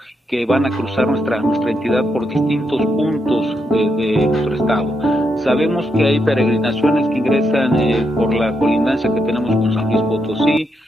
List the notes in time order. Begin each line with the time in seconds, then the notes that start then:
0.49 G2
0.98 A3
1.43 D4
1.89 A3
2.35 D3
2.79 A3
3.26 D4
3.71 A3
4.15 D2
4.60 A3
5.03 D4
5.49 A3
5.94 A2
6.39 A3
6.83 D4
7.28 A3
7.71 D2
8.17 A3
8.61 D4
9.04 A3
9.48 A2
9.94 A3
10.39 D4